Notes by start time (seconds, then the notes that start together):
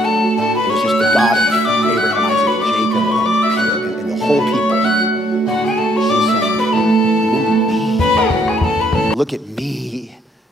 0.05 F#3 A3 D4 F#4 A4 A5
0.24 A3 D4 F#4
0.37 D2 A2 D3 A3 D4 F#4 A4 A5
0.56 D3 A3 D4 F#4 B4 B5
0.69 D3 A3 D4 F#4 C#5 C#6
0.87 D3 A3 D4 F#4 E6
1.00 D2 A2 D3 A3 D4 F#5 F#6
1.04 F#4
1.19 A3 D4 F#4 G#5 G#6
1.23 D3
1.33 D3 A3 D4 F#5 F#6
1.37 F#4
1.48 D5 E6
1.52 D3 A3 D4 F#4 E5
1.65 D2 A2 D3 A3 D4 F#4 D5 D6
1.83 D3 A3 D4 F#4 E5 E6
1.97 D3 A3 D4 F#4 F#5 F#6
2.11 E5 C#6
2.15 D3 A3 D4 F#4 D5 D6
2.29 D2 A2 D3 A3 D4 F#4 C#5 C#6
2.47 D3 A3 D4 F#4 B4 B5
2.61 D3 A3 D4 F#4 D5 D6
2.80 D3 A3 D4 F#4
2.90 B2 F#3 B4 B5 C#6
2.94 A3 D4 F#4
3.11 A3 D4 F#4 C#6
3.24 F#3 A3 D4 F#4 D5 D6
3.42 A3 D4 F#4 E5 E6
3.56 B2 F#3 A3 D4 F#4 F#5 F#6
3.74 A3 D4 F#4
3.89 F#3 A3 D4 F#4
4.06 A3 D4 F#4
4.20 B2 F#3 A3 D4 F#4 A4 A5
4.34 B4 C#5
4.38 A3 D4 F#4 B5
4.52 F#3 A3 D4 F#4 C#5 C#6
4.68 A3 D4 F#4 E5 E6
4.82 B2 F#3 A3 D4 F#4 F#5 F#6
5.00 A3 D4 F#4
5.14 F#3 A3 D4 F#4
5.31 A3 D4 F#4
5.46 D2 A2 D3 A3 D4 F#4 F#5
5.63 D3 A3 D4 F#4 G#4 G#5
5.77 D3 A3 D4 F#4 A4 A5
5.95 D3 A3 D4 F#4 C#5 C#6
6.08 D2 A2 D3 A3 D4 F#4 D5 D6
6.26 D3 A3 D4 F#4 E5 E6
6.40 D3 A3 D4 F#4 D5 D6
6.58 D3 A3 D4 F#4 B4 B5
6.72 A2 E3 A3 B3 E4 A4 A5
6.89 A3 B3 E4
7.03 E3 A3 B3 E4
7.21 A3 B3 E4
7.35 A2 E3 A3 B3 E4
7.54 A3 B3 E4
7.68 E3 A3 B3 E4
7.85 A3 B3 E4
7.99 A2 E3 B3 C#4 E4 B4 B5, bodhran
8.17 B3 C#4 E4 F#4 F#5, bodhran
8.30 A2 E3 B3 C#4 E4, bodhran
8.48 B3 C#4 E4 G#4 G#5, bodhran
8.58 E3 A4 B5, bodhran
8.63 B3 C#4 E4 A5
8.79 B3 C#4 E4 B4 B5
8.92 A2 E3 B3 C#4 E4 A4 A5, bodhran
9.10 E4, bodhran